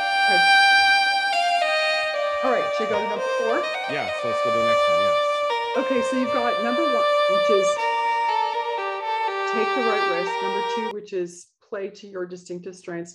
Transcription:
violin
Already playing: G5
1.33 F5
1.62 D#5
2.14 D5
2.94 A#4
3.18 C5
3.49 D5
3.64 D#5
3.75 F#5
3.84 G5
3.89 D#5
4.00 F#5
4.09 D#5
4.19 D5
5.50 A#4
5.75 C5
6.25 D5
7.79 A#4
8.29 A4
8.54 A#4
8.78 G4
9.03 A4
9.28 G4
10.27 A#4

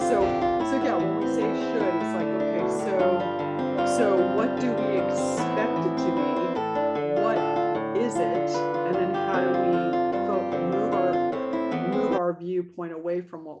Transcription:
steel-string acoustic guitar
Already playing: G2 D3 C4 G4
0.01 F4
0.21 D3 G4
0.42 F4
0.60 A2 E4
0.81 B3
1.00 E3
1.21 C4
1.41 E2 E4
1.61 C4
1.79 A2 E4
2.00 A3
2.20 D3
2.40 D4
2.59 B2
2.79 A2
2.99 G2 F4
3.20 G3
3.39 D3
3.59 C4
3.77 G2 F4
3.98 C4
4.17 G2 F4
4.38 G3
4.57 D3
4.77 C4
4.97 G2 F4
5.17 C4
5.37 A2 E3 B3 C4 E4
5.58 B3
5.76 E3
5.97 C4
6.16 E2 E4
6.36 C4
6.55 A2 A4
6.75 D4
6.95 D3
7.16 F4
7.36 A2 A4
7.56 F4
7.75 A2
8.15 F4
8.35 D3
8.54 B4
8.74 F4
8.93 G2 F4
9.14 G4
9.33 D3 C4
9.54 F4
9.72 D3 F4
9.93 F4
10.12 G2 F4
10.33 G4
10.52 D3 C4
10.72 F4
10.92 D3 F4
11.13 F4
11.32 A2 C4
11.53 E4
11.71 E3 B3
11.92 C4
12.11 E2 G4

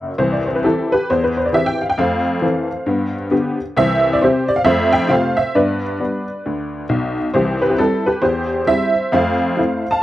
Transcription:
honky-tonk piano
0.18 C2 E3 C5
0.33 D5
0.46 C5
0.55 B4
0.64 E3 C4 E4 G4 A4
0.92 G4 B4
1.10 E2 C5
1.24 B4
1.37 C5
1.46 D5
1.53 E3 C4 G4 E5
1.66 G5
1.81 F5
1.90 G5
1.98 F2 A3 C5 F5
2.42 E3 C4 A4
2.86 G2 B3
3.31 D3 B3 G4
3.77 C2 E3 C5 E5
4.13 D5
4.22 C3 C4 G4 C5
4.48 D5
4.56 F5
4.65 F2 A3 C5 E5
4.93 E5 G5
5.09 C3 A3 F4 C5 F5
5.37 C5 E5
5.55 G2 B3 B4 D5
5.99 G3 B3 D4
6.46 D2
6.89 B1
7.34 C2 E3 G4 C5
7.62 B4
7.69 G4
7.78 G3 C4 E4 A4
8.06 G4 B4
8.22 E2 G4 C5
8.67 G3 C4 E4 C5 E5
9.12 F2 A3 C5 F5
9.57 A3 C4 E4
9.91 F5 A5

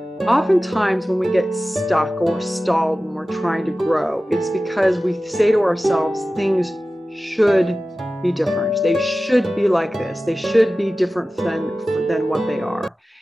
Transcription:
nylon-string guitar
Already playing: D3 D5
0.20 F#3 A3 C#5
0.72 B4
1.24 F#3 A3 A4
1.76 A2 D5
2.26 F#3 A3 B4
3.28 F#3 A3 A4
3.80 D3 G4
4.32 E3 B3 A4
4.82 B4
5.33 E3 B3 A4
5.84 D3 G4
6.35 E3 B3
7.47 E3 B3 E5
7.99 C#3
8.46 G3 A3 D5
8.95 C#5
9.45 G3 A3 B4
9.94 C#3 E5
10.44 G3 A3 C#5
11.38 G3 A3 B4
11.87 D3 A4
12.35 F#3 A3 B4
12.83 C#5

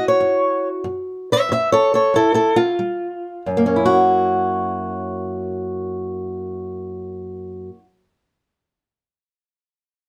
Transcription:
steel-string acoustic guitar
Already playing: F#2 E4
0.00 F#4
0.08 C#5
0.20 F#2
0.84 F#2
1.32 C#5 E5
1.49 F#2 E5
1.72 A4 C#5
1.94 A4 C#5
2.14 F#2 E4 A4
2.34 E4 A4
2.56 F4
2.79 G3
3.46 F#2
3.57 A#3
3.66 C#4
3.76 E4
3.85 F#4

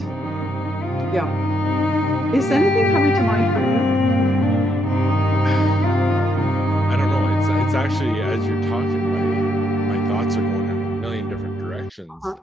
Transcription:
cello
0.03 G2 C3 C4 D#4
0.23 D#3 D#4
0.41 C4
0.46 C3
0.63 D#3 D#4
0.82 C3 C4 F4
1.03 D#3 D#4
1.21 G2 C3 C4 D#4
1.44 D#3 D#4
1.63 C3 C4
1.82 D#3 D#4
2.02 C3 C4
2.21 D#3 D#4
2.39 G2 A#2 A#3 G4
2.59 D3 G3
2.79 A#2 A#3
2.99 D3 G3
3.18 A#2 A#3 F4
3.39 D3 G3
3.57 G2 A#2 A#3 C4
3.79 D3 G3
4.00 A#2 A#3
4.20 D3 G3
4.41 A#2 A#3 D4
4.63 D3 G3
4.85 G2 C3 C4 D#4
5.09 D#3 D#4
5.32 C3 C4
5.57 D#3 D#4
5.81 C3 C4 F4
6.10 D#3 D#4
6.37 G2 C3 C4 D#4
6.67 D#3 D#4
6.96 C3 C4
7.28 D#3 D#4
7.60 C3 C4
7.92 D#3 D#4
8.22 G2 D3 A#3 G4

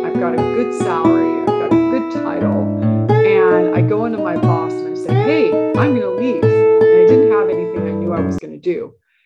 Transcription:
steel-string acoustic guitar
Already playing: E2 B3 F#4 G#4
0.14 B3
0.38 E2 G#4
0.80 F#4
1.05 E2 E4
1.47 G#4
1.71 E2 E4
2.15 D4
2.41 G#2
2.82 A2
3.08 B2 A4
3.51 D#4
3.76 B2
3.92 G#4
4.18 D#4
4.36 F4
4.43 B2 F#4
5.09 B2 A4
5.52 D#4
5.74 A2 B4
6.18 E4
6.42 A2 A4
6.81 A4
7.09 A2 E4
7.52 E4
7.76 G2
8.16 F#2

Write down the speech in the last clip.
I've got a good salary, I've got a good title, and I go into my boss and I say, Hey, I'm going to leave. And I didn't have anything I knew I was going to do.